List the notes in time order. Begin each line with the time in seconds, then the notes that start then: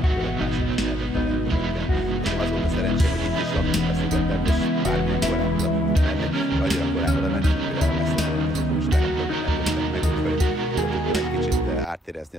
Already playing: B2 G#5
0.03 G#1 G#2 D#3 F#3 G#3 B3 D#4 F#4, kick, floor tom
0.39 G#1 F#3 B3 D#4
0.59 floor tom
0.78 G#1, snare
1.15 G#1 D#4, floor tom
1.51 E1 E3 G#3 B3 D#4 E4, kick, floor tom
1.89 F#1 F#4, kick
2.24 E1 E3 G#3 B3 D#4 E4, snare
2.63 E1, floor tom
2.99 E1 C#3 E3 G#3 B3 C#4 E4 G#4 B4, kick, floor tom, crash, tambourine
3.36 C#4 D#4 G#4 B4
3.55 E1, floor tom
3.74 E1 F#5, snare, tambourine
4.11 E1 D#4, floor tom, tambourine
4.46 G#3 C#4 E4, kick, floor tom, tambourine
4.51 G#4 B4
4.84 E1 F#4 B4, tambourine
5.22 E1 E4, snare, tambourine
5.59 C#2, floor tom, tambourine
5.96 D#2 D#3 G3 B3 C#4 D#4 G4 A#4, kick, floor tom, tambourine
6.32 C#4 G4 A#4
6.52 D#2, floor tom
6.70 D#2, snare, tambourine
7.07 D#2 C#4, floor tom, tambourine
7.42 B3 C#4 D#4, kick, floor tom, tambourine
7.47 G4 A#4
7.81 D#2 E4, kick, tambourine
8.18 D#2 D#4, snare, tambourine
8.55 C#2, floor tom, tambourine
8.92 D#2 B2 D#3 G#3 B3 D#4 F#4 A#4, kick, floor tom, tambourine
9.28 D#4 F#4 A#4 C#5
9.48 D#2, floor tom
9.66 D#2, snare, tambourine
10.03 D#2 D#4, floor tom, tambourine
10.38 B3 D#4 F#4, kick, floor tom, tambourine
10.44 F#4 A#4
10.77 D#2 G#4, tambourine
11.14 D#2 F#4 G#4, snare, tambourine
11.51 B1, floor tom, tambourine